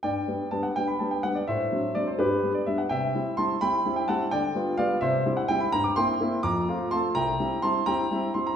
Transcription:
<<
  \new Staff \with { instrumentName = "Grand piano" } { \time 6/8 \key g \major \tempo 4. = 84 <d'' g''>4 a''16 fis''16 g''16 b''16 a''16 g''16 fis''16 d''16 | <c'' e''>4 d''16 c''16 <g' b'>8. d''16 e''16 fis''16 | <e'' g''>4 <a'' c'''>8 <g'' b''>8. g''16 <fis'' a''>8 | <d'' g''>4 <d'' f''>8 <c'' e''>8. fis''16 g''16 b''16 |
\key c \mixolydian bes''16 d'''16 <g'' c'''>4 <bes'' d'''>4 <a'' c'''>8 | <g'' bes''>4 <a'' c'''>8 <g'' bes''>4 c'''16 bes''16 | }
  \new Staff \with { instrumentName = "Grand piano" } { \time 6/8 \key g \major g,8 <g b d'>8 <g b d'>8 <g b d'>8 <g b d'>8 <g b d'>8 | a,8 <fis c' d'>8 <fis c' d'>8 g,8 <g b d'>8 <g b d'>8 | c8 <g c' e'>8 <g c' e'>8 <g c' e'>8 <g c' e'>8 <g c' e'>8 | d8 <g b f'>8 <g b f'>8 c8 <g c' e'>8 <g c' e'>8 |
\key c \mixolydian g,8 <bes c' e'>8 <bes c' e'>8 f,8 <a c' f'>8 <a c' f'>8 | c,8 <g c' e'>8 <g c' e'>8 <g c' e'>8 <g c' e'>8 <g c' e'>8 | }
>>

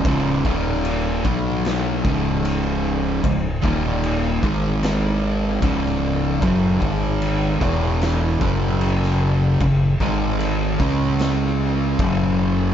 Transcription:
<<
  \new Staff \with { instrumentName = "Distorted electric guitar" } { \clef bass \time 4/4 \key cis \minor \tempo 4 = 75 <cis, gis, cis>8 <dis, ais, dis>4 <b, fis b>4 <cis, gis, cis>4. | <cis, gis,>8 <dis, ais, dis>4 <gis, dis gis>4. <cis, gis, cis>4 | <fis, cis fis>8 <gis, dis gis>4 <e, b, e>4 <fis, cis fis>4. | <fis, cis>8 <gis, dis gis>4 <cis gis cis'>4. <fis, cis fis>4 | }
  \new Staff \with { instrumentName = "Fingered electric bass" } { \clef bass \time 4/4 \key cis \minor cis,,8 dis,,4 b,,4 cis,,4. | cis,,8 dis,,4 gis,,4. cis,,4 | fis,,8 gis,,4 e,,4 fis,,4. | fis,,8 gis,,4 cis,4. fis,,4 | }
  \new DrumStaff \with { instrumentName = "Drums" } \drummode { \time 4/4 <cymc bd>8 bd8 cymc8 bd8 <cymc sn>8 bd8 cymc4 | <cymc bd>8 bd8 cymc8 bd8 <cymc sn>4 <cymc bd>16 sn8. | <cymc bd>8 bd8 cymc8 bd8 <cymc sn>8 bd8 cymc16 sn8. | <cymc bd>8 bd8 cymc8 bd8 <cymc sn>4 <cymc bd>4 | }
>>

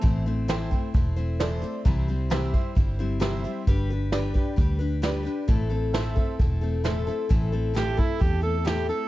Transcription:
<<
  \new Staff \with { instrumentName = "Honky-tonk piano" } { \time 4/4 \key a \minor \tempo 4 = 132 r4 <a' c'' g''>4 r4 <a' c'' d''>4 | r4 <g' c'' e''>4 r4 <g' c'' e''>4 | r4 <g' b' d''>4 r4 <g' b' d''>4 | r4 <a' c'' e''>4 r4 <a' c'' e''>4 |
r1 | }
  \new Staff \with { instrumentName = "Harmonica" } { \time 4/4 \key a \minor r1 | r1 | r1 | r1 |
r4 g'8 e'8 g'8 a'8 g'8 a'8 | }
  \new Staff \with { instrumentName = "Steel-string acoustic guitar" } { \time 4/4 \key a \minor <a, e a c' e' c''>8 <a c' e' c''>8 <a, e a c' e' c''>8 <a c' e' c''>8 <a c' e' c''>8 <a c' e' c''>8 <a, e a c' e' c''>8 <a c' e' c''>8 | <c e g c' e' c''>8 <g c' e' c''>8 <c e g c' e' c''>8 <g c' e' c''>8 <g c' e' c''>8 <g c' e' c''>8 <c e g c' e' c''>8 <g c' e' c''>8 | <g d' g' b'>8 <d' g' b'>8 <g d' g' b'>8 <d' g' b'>8 <g d' g' b'>8 <d' g' b'>8 <g d' g' b'>8 <d' g' b'>8 | <a, e a c' e' a'>8 <a c' e' a'>8 <a, e a c' e' a'>8 <a c' e' a'>8 <a c' e' a'>8 <a c' e' a'>8 <a, e a c' e' a'>8 <a c' e' a'>8 |
<a, e a c' e' a'>8 <a c' e' a'>8 <a, e a c' e' a'>8 <a c' e' a'>8 <a c' e' a'>8 <a c' e' a'>8 <a, e a c' e' a'>8 <a c' e' a'>8 | }
  \new Staff \with { instrumentName = "Fingered electric bass" } { \clef bass \time 4/4 \key a \minor a,,2 e,,2 | c,2 g,,2 | g,,2 d,2 | a,,2 e,,2 |
a,,2 e,2 | }
  \new DrumStaff \with { instrumentName = "Drums" } \drummode { \time 4/4 <hh bd>4 <hh sn>8 bd8 <hh bd>4 <hh sn>8 hh8 | <hh bd>4 sn8 bd8 <hh bd>4 <hh sn>8 hh8 | <hh bd>4 <hh sn>8 bd8 <hh bd>4 <hh sn>8 hh8 | <hh bd>4 <hh sn>8 bd8 <hh bd>4 <hh sn>8 hh8 |
<hh bd>4 <hh sn>8 bd8 <hh bd>4 <hh sn>8 hh8 | }
>>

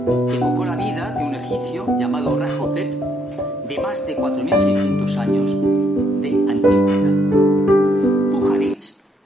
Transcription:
\new Staff \with { instrumentName = "Felt piano" } { \time 6/8 \key g \major \tempo 4. = 55 << { b'8 fis''8 g''8 fis''8 b'8 fis''8 | c''8 d''8 e''8 d''8 c''8 d''8 | d''2. | b'4 a'8 g'4. | } \\ { b,8 d'4 r4 b8 | d8 d'4 r4 c'8 | g,8 d8 <d' g'>8 <d' g'>8 b8 <d' g'>8 | g,8 d8 <d' g'>8 d'8 b8 <d' g'>8 | } >> }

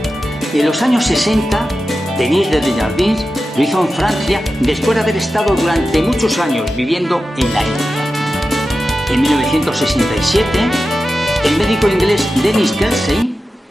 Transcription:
<<
  \new Staff \with { instrumentName = "Clean electric guitar" } { \time 4/4 \key d \major \tempo 4 = 163 d''8 a'8 b'8 e''8 d''8 fis''8 d''8 a'8 | d''8 a'8 b'8 e''8 d''8 fis''8 d''8 a'8 | d''8 a'8 b'8 e''8 d''8 fis''8 d''8 a'8 | cis''8 a'8 b'8 e''8 cis''8 e''8 cis''8 g'8 |
d''8 a'8 b'8 e''8 r2 | b'8 a'8 cis''8 d''8 cis''8 d''8 b'8 cis''8 | b'8 a'8 cis''8 d''8 cis''8 d''8 b'8 cis''8 | b'8 a'8 cis''8 d''8 cis''8 d''8 b'8 cis''8 |
b'8 a'8 cis''8 d''8 cis''8 d''8 b'8 cis''8 | }
  \new Staff \with { instrumentName = "Trumpet" } { \time 4/4 \key d \major r1 | r1 | r1 | r1 |
r2. e'8 d'8 | e'4 fis'8 a'8 a'4 a'8 b'8~ | b'4. r4. e'8 d'8 | e'4 fis'8 a'8 b'4 a'8 a'8~ |
a'4. r4. fis'8 d'8 | }
  \new Staff \with { instrumentName = "Clean electric guitar" } { \time 4/4 \key d \major << { <g b>8 g4 g8 fis'8 b4 <d a cis' e'>8 | a4 a8 g'8 cis'4 a8 r8 | a4 a8 g'8 cis'4 g16 a16 r8 | r8 g4 g8 a'8 b4 g8 |
r8 b4 b8 r2 | cis'8 cis'8 cis'8 fis'4 fis'8 cis'4 | a'8 b8 a'8 fis'4 fis'8 b8 <e g d' fis'>8 | g8 d'8 d'4 d'4. g'8 |
e'8 e'16 g'16 g'4 g'8 e'4 g'8 | } \\ { d,4 e2 e8 d,8~ | d,8 d2 d4 d,8~ | d,8 d2 d4 d,8 | d,4 e2 e4 |
d,4 d2. | d,2 a,4. d8 | g,2 d4. e,8~ | e,4. b,4 fis,8 g,8 a,8~ |
a,4. a,4. cis'8 a,8 | } >> }
  \new Staff \with { instrumentName = "Fingered electric bass" } { \clef bass \time 4/4 \key d \major d,8 d,8 r4. r16 d,8. d,16 r16 | d,8 fis,2 r16 d,8. fis,8 | d,8 d,8 r4. r16 d,8. fis,16 r16 | d,8 e,2 r16 d,8. e,8 |
d,8 d,8 r2. | d,8 d2 fis,16 d,8. d,8 | g,,8 g,,4. g,8. g,,8. e,,8 | e,,8 e,2 g,,16 g,,8. a,,8 |
a,,8 a,,4. a,8 g,8 fis,8 e,8 | }
  \new DrumStaff \with { instrumentName = "Drums" } \drummode { \time 4/4 <hh bd>16 hh16 <hh bd>16 hh16 <hh sn>16 hh16 hh16 hh16 hh16 hh16 <hh sn>16 <hh bd>16 <hh sn>16 hh16 <hho bd>16 hh16 | <hh bd>16 hh16 <hh bd>16 hh16 <hh sn>16 hh16 hh16 <hh sn>16 hh16 hh16 hh16 <hh bd>16 <hh sn>16 hh16 <hh bd>16 hh16 | <hh bd>16 hh16 <hh bd>16 hh16 <hh sn>16 hh16 hh16 hh16 hh16 hh16 hh16 <hh bd>16 <hh sn>16 hh16 <hho bd>16 hh16 | <hh bd>16 hh16 <hh bd>16 hh16 <hh sn>16 hh16 hh16 hh16 hh16 hh16 hh16 <hh bd>16 <hh sn>16 hh16 <hh bd>16 <hh sn>16 |
<hh bd>16 hh16 <hh bd>16 hh16 <hh sn>16 hh16 hh16 hh16 <cymc bd>4 r4 | <cymc bd>16 hh16 <hh bd>8 <hh sn>16 hh16 hh16 hh16 hh16 sn16 hh16 <hh bd>16 <hh sn>16 hh16 <hh bd>16 hh16 | <hh bd>16 hh16 <hh bd>16 hh16 <hh sn>16 hh16 hh16 hh16 hh16 hh16 hh16 <hh bd>16 <hh sn>8 <hho bd>8 | <hh bd>16 hh16 <hh bd>8 <hh sn>16 hh16 hh16 hh16 hh8 hh16 <hh bd>16 <hh sn>16 hh16 <hh bd>16 hh16 |
<hh bd>16 hh16 <hh bd>16 hh16 <hh sn>16 hh16 hh16 <hh sn>16 hh16 hh16 hh16 <hh bd>16 <hh sn>8 <hho bd>8 | }
>>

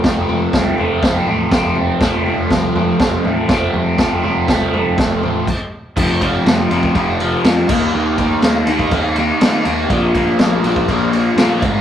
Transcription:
<<
  \new Staff \with { instrumentName = "Overdriven electric guitar" } { \clef bass \time 4/4 \key f \mixolydian \tempo 4 = 122 <f, c f a c'>8 <f a c'>8 <c f a c'>8 <f a c'>8 <f, c f a c'>8 <f a c'>8 <c f a c'>4 | <f, c f a c'>8 <f a c'>8 <c f a c'>8 <f a c'>8 <f, c f a c'>8 <f a c'>8 <c f a c'>4 | <f, c f a c'>8 <f a c'>8 <c f a c'>8 <f a c'>8 <f, c f a c'>8 <f a c'>8 r4 | <f, c f>8 <f, c f>8 <f, c f>8 <f, c f>8 <f, c f>8 <f, c f>8 <f, c f>8 <ees bes ees'>8 |
<ees bes ees'>8 <ees bes ees'>8 <ees bes ees'>8 <ees bes ees'>8 <ees bes ees'>8 <ees bes ees'>8 <ees bes ees'>8 <ees bes ees'>8 | <bes, f bes>8 <bes, f bes>8 <bes, f bes>8 <bes, f bes>8 <bes, f bes>8 <bes, f bes>8 <bes, f bes>8 <aes, ees aes>8 | }
  \new Staff \with { instrumentName = "Picked electric bass" } { \clef bass \time 4/4 \key f \mixolydian f,,8 f,,8 c,8 f,,8 f,,8 a,,8 f,,8 f,,8 | f,,8 f,,8 c,8 f,,8 f,,8 a,,8 f,,8 f,,8 | f,,8 f,,8 c,8 f,,8 f,,8 a,,8 r4 | f,,4 f,,8 f,,8 f,,4 f,8 ees,8 |
ees,4 ees,8 ees,8 ees,4 ees8 ees,8 | bes,,4 bes,,8 bes,,8 bes,,4 bes,8 aes,,8 | }
  \new DrumStaff \with { instrumentName = "Drums" } \drummode { \time 4/4 <bd sn tomfh>8 tomfh8 <bd sn tomfh>8 tomfh8 <bd sn tomfh>8 tomfh8 <bd sn tomfh>8 tomfh8 | <bd sn tomfh>8 tomfh8 <bd sn tomfh>8 tomfh8 <bd sn tomfh>8 tomfh8 <bd sn tomfh>8 tomfh8 | <bd sn tomfh>8 tomfh8 <bd sn tomfh>8 tomfh8 <bd sn tomfh>8 tomfh8 <cymc bd>4 | <cymc bd>8 <bd cymr>8 <cymr sn>8 cymr16 bd16 <bd cymr>8 cymr8 <cymr sn>8 <cymc bd>8 |
r8 <bd cymr>8 <cymr sn>8 cymr16 bd16 <bd cymr>8 cymr8 <cymr sn>8 cymr8 | <bd cymr>8 <bd cymr>8 <cymr sn>8 cymr16 bd16 <bd cymr>8 cymr8 <cymr sn>8 <bd cymr>8 | }
>>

